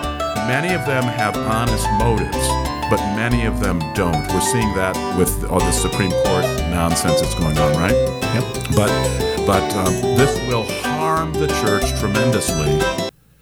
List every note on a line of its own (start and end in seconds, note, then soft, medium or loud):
0.03 0.43 D2 medium
0.03 0.34 D3 medium
0.03 0.20 D5 medium
0.20 0.35 E5 loud
0.36 0.67 D3 medium
0.36 0.67 A3 medium
0.36 0.68 D4 medium
0.36 0.68 F#4 medium
0.36 0.52 F#5 medium
0.53 0.68 G5 loud
0.68 1.08 A1 medium
0.68 1.00 E3 medium
0.68 0.85 F#5 medium
0.86 1.01 A4 medium
1.01 1.33 D3 medium
1.01 1.18 D5 medium
1.19 1.33 F#5 loud
1.34 1.54 C2 medium
1.34 1.97 C3 loud
1.34 1.51 E5 medium
1.52 1.66 G5 loud
1.67 1.95 A1 loud
1.67 1.84 E3 medium
1.67 1.84 G3 medium
1.67 1.84 C4 loud
1.67 1.83 E4 loud
1.67 1.84 B5 loud
1.84 2.00 C4 medium
1.84 1.99 E4 medium
1.84 1.99 A5 medium
2.00 2.27 B1 medium
2.00 2.62 G2 medium
2.00 2.17 G5 medium
2.17 2.32 G#5 loud
2.32 2.60 C2 medium
2.32 2.49 E3 medium
2.32 2.50 G3 medium
2.32 2.50 C4 loud
2.32 2.49 E4 medium
2.32 2.49 A5 medium
2.49 2.66 C4 medium
2.49 2.65 E4 medium
2.49 2.64 B5 loud
2.65 3.05 D2 medium
2.65 2.96 D3 medium
2.65 2.82 C6 loud
2.82 2.92 A5 loud
2.97 3.14 D3 loud
2.97 3.14 A3 medium
2.97 3.15 C4 medium
2.97 3.14 F#4 loud
3.15 3.31 C4 soft
3.15 3.30 F#4 medium
3.31 3.70 A1 medium
3.31 3.62 B2 loud
3.31 3.77 C6 medium
3.64 3.95 A2 medium
3.81 3.96 A5 loud
3.96 4.36 G1 medium
3.96 4.59 G2 medium
3.96 4.13 G5 medium
4.13 4.28 F#5 loud
4.29 4.46 G3 medium
4.29 4.46 B3 medium
4.29 4.46 D4 loud
4.29 4.45 G4 loud
4.29 4.45 A5 medium
4.45 4.62 D4 medium
4.45 4.61 G4 medium
4.45 4.61 A#5 medium
4.61 5.01 D2 medium
4.61 5.24 D3 medium
4.61 5.08 B5 medium
4.94 5.11 G3 loud
4.94 5.11 B3 medium
4.94 5.12 D4 loud
4.94 5.10 G4 loud
5.11 5.27 D4 medium
5.11 5.26 G4 medium
5.27 5.47 G1 medium
5.27 5.90 G2 medium
5.59 5.88 A1 medium
5.59 5.76 D3 medium
5.59 5.76 G3 medium
5.59 5.69 B3 medium
5.59 5.77 B3 loud
5.59 5.69 G4 medium
5.59 5.76 G4 medium
5.59 5.77 C5 medium
5.59 5.69 D5 medium
5.59 5.70 A5 loud
5.77 5.93 B3 medium
5.77 5.92 G4 medium
5.77 5.92 A#4 medium
5.92 6.20 B1 medium
5.92 6.24 D3 medium
5.92 6.10 B4 medium
6.10 6.25 C5 medium
6.24 6.53 C2 medium
6.24 6.42 D3 medium
6.24 6.42 G3 medium
6.24 6.34 B3 medium
6.24 6.42 B3 medium
6.24 6.35 G4 loud
6.24 6.41 G4 medium
6.24 6.35 D5 loud
6.24 6.42 D5 medium
6.24 6.35 A5 loud
6.42 6.58 B3 medium
6.42 6.57 G4 medium
6.42 6.57 D#5 loud
6.58 6.98 D2 medium
6.58 6.89 D3 medium
6.58 7.05 D5 medium
6.90 7.07 D3 medium
6.90 7.00 A3 medium
6.90 7.08 A3 medium
6.90 7.08 D4 medium
6.90 7.00 F#4 loud
6.90 7.06 F#4 medium
6.90 7.00 D5 medium
6.90 7.01 F#5 loud
7.07 7.24 D4 soft
7.07 7.23 F#4 medium
7.07 7.23 C5 medium
7.23 7.64 A1 medium
7.23 7.86 A2 medium
7.23 7.40 B4 medium
7.41 7.56 D5 medium
7.56 7.73 D3 medium
7.56 7.66 A3 loud
7.56 7.73 A3 loud
7.56 7.74 D4 medium
7.56 7.66 F#4 loud
7.56 7.72 F#4 medium
7.56 7.73 C5 medium
7.56 7.66 D5 loud
7.56 7.66 F#5 loud
7.74 7.89 D4 medium
7.74 7.89 F#4 medium
7.74 7.88 B4 loud
7.88 8.09 C2 medium
7.88 8.52 C3 medium
7.88 8.06 C5 medium
8.06 8.22 B4 medium
8.21 8.50 A1 loud
8.21 8.38 E3 medium
8.21 8.39 G3 medium
8.21 8.31 C4 medium
8.21 8.39 C4 medium
8.21 8.32 E4 medium
8.21 8.38 E4 loud
8.21 8.39 A4 medium
8.21 8.32 C5 loud
8.21 8.32 G5 loud
8.39 8.55 C4 soft
8.39 8.54 E4 medium
8.39 8.54 G#4 medium
8.54 8.83 B1 medium
8.54 9.17 G2 loud
8.54 8.72 G4 medium
8.72 8.87 G#4 medium
8.87 9.15 C2 medium
8.87 9.04 E3 medium
8.87 9.04 G3 medium
8.87 8.97 C4 loud
8.87 9.05 C4 loud
8.87 8.97 E4 medium
8.87 9.04 E4 loud
8.87 9.04 A4 medium
8.87 8.97 C5 loud
8.87 8.97 G5 loud
9.04 9.20 C4 soft
9.04 9.20 E4 medium
9.04 9.19 B4 loud
9.20 9.60 D2 medium
9.20 9.51 D3 medium
9.20 9.37 A4 medium
9.37 9.52 G4 medium
9.52 9.84 D3 medium
9.52 9.84 A3 medium
9.52 9.63 A3 medium
9.52 9.85 D4 medium
9.52 9.70 F#4 medium
9.52 9.63 F#4 loud
9.52 9.85 F#4 loud
9.52 9.63 D5 loud
9.52 9.63 F#5 medium
9.70 9.86 E4 medium
9.86 10.14 B1 medium
9.86 10.17 B2 medium
9.86 10.02 F#4 medium
10.03 10.18 G4 medium
10.18 10.46 A1 medium
10.18 10.50 A2 medium
10.18 10.28 A3 loud
10.18 10.28 F#4 loud
10.18 10.35 A4 medium
10.18 10.28 D5 loud
10.18 10.28 F#5 loud
10.36 10.52 A#4 medium
10.50 10.90 G1 medium
10.50 11.14 G2 medium
10.50 10.68 B4 medium
10.69 10.78 D5 loud
10.83 11.01 G3 medium
10.83 10.93 B3 medium
10.83 11.01 B3 medium
10.83 11.01 D4 medium
10.83 10.93 G4 medium
10.83 11.00 G4 medium
10.83 10.94 D5 medium
10.83 10.94 G5 loud
11.01 11.17 D4 medium
11.01 11.16 G4 medium
11.16 11.56 D2 medium
11.16 11.79 D3 medium
11.34 11.49 G4 medium
11.48 11.66 G3 medium
11.48 11.59 B3 medium
11.48 11.66 B3 medium
11.48 11.67 D4 medium
11.48 11.59 G4 loud
11.48 11.65 G4 loud
11.48 11.66 B4 medium
11.48 11.59 D5 loud
11.48 11.59 G5 medium
11.66 11.82 D4 medium
11.66 11.81 G4 medium
11.66 11.82 D5 loud
11.81 12.22 C2 medium
11.81 12.44 C3 loud
11.81 11.99 E5 loud
12.00 12.15 D5 loud
12.14 12.32 E3 medium
12.14 12.32 G3 medium
12.14 12.24 C4 medium
12.14 12.32 C4 medium
12.14 12.24 E4 medium
12.14 12.31 E4 medium
12.14 12.32 C5 medium
12.14 12.25 C5 loud
12.14 12.25 G5 loud
12.32 12.48 C4 medium
12.32 12.47 E4 medium
12.32 12.47 D5 medium
12.47 12.87 G1 medium
12.47 13.09 G2 medium
12.47 12.65 E5 loud
12.66 12.81 G4 medium
12.80 13.09 E3 medium
12.80 13.09 G3 medium
12.80 12.90 C4 medium
12.80 13.09 C4 medium
12.80 12.90 E4 medium
12.80 13.09 E4 loud
12.80 12.90 C5 loud
12.80 12.98 C5 medium
12.80 12.90 G5 loud
12.98 13.09 E5 loud